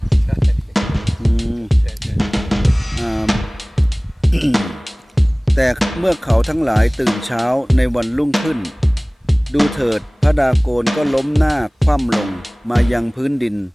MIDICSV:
0, 0, Header, 1, 2, 480
1, 0, Start_track
1, 0, Tempo, 631579
1, 93, Time_signature, 4, 2, 24, 8
1, 10225, End_track
2, 0, Start_track
2, 0, Title_t, "Drums"
2, 92, Note_on_c, 9, 36, 120
2, 94, Note_on_c, 9, 42, 93
2, 168, Note_off_c, 9, 36, 0
2, 170, Note_off_c, 9, 42, 0
2, 321, Note_on_c, 9, 36, 92
2, 339, Note_on_c, 9, 42, 62
2, 397, Note_off_c, 9, 36, 0
2, 415, Note_off_c, 9, 42, 0
2, 577, Note_on_c, 9, 38, 124
2, 582, Note_on_c, 9, 42, 88
2, 583, Note_on_c, 9, 39, 95
2, 653, Note_off_c, 9, 38, 0
2, 658, Note_off_c, 9, 42, 0
2, 659, Note_off_c, 9, 39, 0
2, 718, Note_on_c, 9, 38, 36
2, 794, Note_off_c, 9, 38, 0
2, 814, Note_on_c, 9, 42, 67
2, 890, Note_off_c, 9, 42, 0
2, 951, Note_on_c, 9, 36, 92
2, 951, Note_on_c, 9, 42, 50
2, 1027, Note_off_c, 9, 36, 0
2, 1027, Note_off_c, 9, 42, 0
2, 1057, Note_on_c, 9, 42, 78
2, 1133, Note_off_c, 9, 42, 0
2, 1299, Note_on_c, 9, 36, 97
2, 1302, Note_on_c, 9, 42, 68
2, 1375, Note_off_c, 9, 36, 0
2, 1378, Note_off_c, 9, 42, 0
2, 1431, Note_on_c, 9, 42, 45
2, 1507, Note_off_c, 9, 42, 0
2, 1534, Note_on_c, 9, 42, 97
2, 1610, Note_off_c, 9, 42, 0
2, 1669, Note_on_c, 9, 38, 65
2, 1745, Note_off_c, 9, 38, 0
2, 1773, Note_on_c, 9, 38, 89
2, 1777, Note_on_c, 9, 42, 70
2, 1849, Note_off_c, 9, 38, 0
2, 1853, Note_off_c, 9, 42, 0
2, 1909, Note_on_c, 9, 38, 89
2, 1985, Note_off_c, 9, 38, 0
2, 2012, Note_on_c, 9, 36, 121
2, 2012, Note_on_c, 9, 49, 95
2, 2013, Note_on_c, 9, 42, 91
2, 2088, Note_off_c, 9, 36, 0
2, 2088, Note_off_c, 9, 49, 0
2, 2089, Note_off_c, 9, 42, 0
2, 2259, Note_on_c, 9, 42, 63
2, 2335, Note_off_c, 9, 42, 0
2, 2497, Note_on_c, 9, 38, 121
2, 2501, Note_on_c, 9, 42, 88
2, 2502, Note_on_c, 9, 39, 93
2, 2573, Note_off_c, 9, 38, 0
2, 2577, Note_off_c, 9, 42, 0
2, 2578, Note_off_c, 9, 39, 0
2, 2732, Note_on_c, 9, 42, 70
2, 2808, Note_off_c, 9, 42, 0
2, 2870, Note_on_c, 9, 42, 50
2, 2871, Note_on_c, 9, 36, 90
2, 2946, Note_off_c, 9, 42, 0
2, 2947, Note_off_c, 9, 36, 0
2, 2977, Note_on_c, 9, 42, 76
2, 3053, Note_off_c, 9, 42, 0
2, 3219, Note_on_c, 9, 36, 94
2, 3221, Note_on_c, 9, 42, 67
2, 3295, Note_off_c, 9, 36, 0
2, 3297, Note_off_c, 9, 42, 0
2, 3351, Note_on_c, 9, 42, 45
2, 3427, Note_off_c, 9, 42, 0
2, 3452, Note_on_c, 9, 38, 112
2, 3454, Note_on_c, 9, 42, 101
2, 3457, Note_on_c, 9, 39, 91
2, 3528, Note_off_c, 9, 38, 0
2, 3530, Note_off_c, 9, 42, 0
2, 3533, Note_off_c, 9, 39, 0
2, 3698, Note_on_c, 9, 42, 71
2, 3774, Note_off_c, 9, 42, 0
2, 3932, Note_on_c, 9, 36, 125
2, 3934, Note_on_c, 9, 42, 90
2, 4008, Note_off_c, 9, 36, 0
2, 4010, Note_off_c, 9, 42, 0
2, 4161, Note_on_c, 9, 36, 89
2, 4178, Note_on_c, 9, 42, 64
2, 4237, Note_off_c, 9, 36, 0
2, 4254, Note_off_c, 9, 42, 0
2, 4416, Note_on_c, 9, 38, 119
2, 4421, Note_on_c, 9, 42, 88
2, 4422, Note_on_c, 9, 39, 99
2, 4492, Note_off_c, 9, 38, 0
2, 4497, Note_off_c, 9, 42, 0
2, 4498, Note_off_c, 9, 39, 0
2, 4652, Note_on_c, 9, 42, 70
2, 4728, Note_off_c, 9, 42, 0
2, 4789, Note_on_c, 9, 42, 51
2, 4790, Note_on_c, 9, 36, 90
2, 4865, Note_off_c, 9, 42, 0
2, 4866, Note_off_c, 9, 36, 0
2, 4896, Note_on_c, 9, 42, 76
2, 4972, Note_off_c, 9, 42, 0
2, 5138, Note_on_c, 9, 36, 94
2, 5141, Note_on_c, 9, 42, 67
2, 5214, Note_off_c, 9, 36, 0
2, 5217, Note_off_c, 9, 42, 0
2, 5272, Note_on_c, 9, 42, 44
2, 5348, Note_off_c, 9, 42, 0
2, 5372, Note_on_c, 9, 38, 115
2, 5374, Note_on_c, 9, 42, 98
2, 5378, Note_on_c, 9, 39, 94
2, 5448, Note_off_c, 9, 38, 0
2, 5450, Note_off_c, 9, 42, 0
2, 5454, Note_off_c, 9, 39, 0
2, 5618, Note_on_c, 9, 42, 70
2, 5694, Note_off_c, 9, 42, 0
2, 5852, Note_on_c, 9, 36, 123
2, 5854, Note_on_c, 9, 42, 91
2, 5928, Note_off_c, 9, 36, 0
2, 5930, Note_off_c, 9, 42, 0
2, 6100, Note_on_c, 9, 42, 64
2, 6176, Note_off_c, 9, 42, 0
2, 6337, Note_on_c, 9, 38, 118
2, 6342, Note_on_c, 9, 42, 89
2, 6343, Note_on_c, 9, 39, 97
2, 6413, Note_off_c, 9, 38, 0
2, 6418, Note_off_c, 9, 42, 0
2, 6419, Note_off_c, 9, 39, 0
2, 6573, Note_on_c, 9, 42, 69
2, 6649, Note_off_c, 9, 42, 0
2, 6710, Note_on_c, 9, 42, 51
2, 6711, Note_on_c, 9, 36, 90
2, 6786, Note_off_c, 9, 42, 0
2, 6787, Note_off_c, 9, 36, 0
2, 6817, Note_on_c, 9, 42, 79
2, 6893, Note_off_c, 9, 42, 0
2, 7059, Note_on_c, 9, 36, 94
2, 7062, Note_on_c, 9, 42, 69
2, 7135, Note_off_c, 9, 36, 0
2, 7138, Note_off_c, 9, 42, 0
2, 7192, Note_on_c, 9, 42, 46
2, 7268, Note_off_c, 9, 42, 0
2, 7292, Note_on_c, 9, 38, 111
2, 7295, Note_on_c, 9, 42, 102
2, 7298, Note_on_c, 9, 39, 93
2, 7368, Note_off_c, 9, 38, 0
2, 7371, Note_off_c, 9, 42, 0
2, 7374, Note_off_c, 9, 39, 0
2, 7539, Note_on_c, 9, 42, 70
2, 7615, Note_off_c, 9, 42, 0
2, 7773, Note_on_c, 9, 36, 122
2, 7775, Note_on_c, 9, 42, 91
2, 7849, Note_off_c, 9, 36, 0
2, 7851, Note_off_c, 9, 42, 0
2, 8002, Note_on_c, 9, 36, 90
2, 8020, Note_on_c, 9, 42, 63
2, 8078, Note_off_c, 9, 36, 0
2, 8096, Note_off_c, 9, 42, 0
2, 8258, Note_on_c, 9, 38, 121
2, 8263, Note_on_c, 9, 42, 88
2, 8264, Note_on_c, 9, 39, 97
2, 8334, Note_off_c, 9, 38, 0
2, 8339, Note_off_c, 9, 42, 0
2, 8340, Note_off_c, 9, 39, 0
2, 8399, Note_on_c, 9, 38, 37
2, 8475, Note_off_c, 9, 38, 0
2, 8494, Note_on_c, 9, 42, 69
2, 8570, Note_off_c, 9, 42, 0
2, 8630, Note_on_c, 9, 42, 52
2, 8632, Note_on_c, 9, 36, 91
2, 8706, Note_off_c, 9, 42, 0
2, 8708, Note_off_c, 9, 36, 0
2, 8739, Note_on_c, 9, 42, 79
2, 8815, Note_off_c, 9, 42, 0
2, 8979, Note_on_c, 9, 36, 94
2, 8982, Note_on_c, 9, 42, 68
2, 9055, Note_off_c, 9, 36, 0
2, 9058, Note_off_c, 9, 42, 0
2, 9113, Note_on_c, 9, 42, 45
2, 9189, Note_off_c, 9, 42, 0
2, 9213, Note_on_c, 9, 38, 116
2, 9216, Note_on_c, 9, 42, 104
2, 9219, Note_on_c, 9, 39, 94
2, 9289, Note_off_c, 9, 38, 0
2, 9292, Note_off_c, 9, 42, 0
2, 9295, Note_off_c, 9, 39, 0
2, 9460, Note_on_c, 9, 42, 71
2, 9536, Note_off_c, 9, 42, 0
2, 9694, Note_on_c, 9, 36, 112
2, 9695, Note_on_c, 9, 38, 87
2, 9770, Note_off_c, 9, 36, 0
2, 9771, Note_off_c, 9, 38, 0
2, 10225, End_track
0, 0, End_of_file